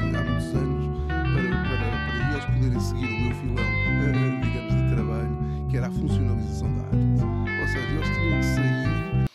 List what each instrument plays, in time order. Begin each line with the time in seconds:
Already playing: steel-string acoustic guitar E2 G3
0.00 fingered electric bass A1, steel-string acoustic guitar E4
0.14 clean electric guitar D5
0.27 fingered electric bass A1, steel-string acoustic guitar E3, clean electric guitar D5
0.54 fingered electric bass D2, steel-string acoustic guitar D3 F#4
0.97 fingered electric bass D2
1.10 steel-string acoustic guitar E3, clean electric guitar F#4
1.25 fingered electric bass C2, clean electric guitar G4
1.37 steel-string acoustic guitar F#3, clean electric guitar A4
1.52 fingered electric bass D2, clean electric guitar F#4
1.65 fingered electric bass G1, steel-string acoustic guitar G2 D4, clean electric guitar G4
1.80 clean electric guitar B3
1.92 fingered electric bass D2, clean electric guitar G4
2.07 clean electric guitar G4
2.20 fingered electric bass G1, steel-string acoustic guitar D3, clean electric guitar F#4
2.35 clean electric guitar B3
2.47 fingered electric bass B1, muted steel-string acoustic guitar stroke
2.74 fingered electric bass G1, steel-string acoustic guitar G2 F4
3.03 clean electric guitar A4
3.18 fingered electric bass G1
3.30 steel-string acoustic guitar D3, muted clean electric guitar stroke
3.46 fingered electric bass G1
3.58 steel-string acoustic guitar G3, clean electric guitar C5
3.74 fingered electric bass G1
3.86 fingered electric bass C2, steel-string acoustic guitar C3 E4
4.14 fingered electric bass C3, clean electric guitar G4
4.42 fingered electric bass A1, steel-string acoustic guitar E3, clean electric guitar E4
4.70 fingered electric bass C2, steel-string acoustic guitar G3
4.97 fingered electric bass D2, steel-string acoustic guitar D3 F#4
5.40 fingered electric bass D2
5.68 fingered electric bass C2
5.81 steel-string acoustic guitar F#3
5.96 fingered electric bass D2
6.08 fingered electric bass G1, steel-string acoustic guitar G2 G4
6.36 fingered electric bass D2
6.63 fingered electric bass G1, steel-string acoustic guitar D3
6.92 fingered electric bass B1, steel-string acoustic guitar B3
7.18 fingered electric bass G1, steel-string acoustic guitar G2 G3 D4 F4, muted steel-string acoustic guitar stroke
7.47 clean electric guitar A4
7.62 fingered electric bass G1
7.74 steel-string acoustic guitar D3, clean electric guitar G4
7.89 fingered electric bass G1
8.02 steel-string acoustic guitar G3, clean electric guitar C5
8.17 fingered electric bass G1
8.29 fingered electric bass C2, steel-string acoustic guitar C3 E4
8.56 fingered electric bass C3, clean electric guitar A4
8.84 fingered electric bass A1, steel-string acoustic guitar E3, clean electric guitar G4
9.12 fingered electric bass C2, steel-string acoustic guitar G3